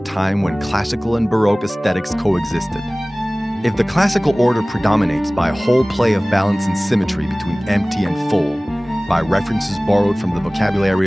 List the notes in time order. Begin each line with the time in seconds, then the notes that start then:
Already playing: G2 D#3 C4 G4
0.42 D2 D3 A3
0.49 F#4
1.48 C5
1.69 D5
1.89 F#5
2.10 G1 G3 A#3 D4 G4
2.30 A3 A#5
2.51 G1 G3
2.71 G1 A#3 A5
2.92 G5
3.12 A3 A5
3.54 A#2
3.74 G1 G3
3.95 A3 G5
4.15 A1 G3
4.36 A#3 A#5
4.77 G1 D4
5.18 D2
5.39 C2 A#3
5.59 A3 C6
5.80 C2 G3
6.00 G2 A3 A#5
6.21 A5
6.42 G3 A#5
7.03 D2 F#3
7.24 G3 A5
7.44 F#3
7.65 A3 G5
7.86 F#5
8.06 D3 D4 A5
8.68 G1 G3 A#3 D4 G4
8.88 A3 A#5
9.09 G1 G3
9.29 G1 A#3 A5
9.50 G5
9.70 A3 A5
10.11 A#2
10.32 G1 G3
10.52 A3 G5
10.73 A1 G3
10.94 A#3 A#5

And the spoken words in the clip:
time when classical and Baroque aesthetics coexisted. If the classical order predominates by a whole play of balance and symmetry between empty and full, by references borrowed from the vocabulary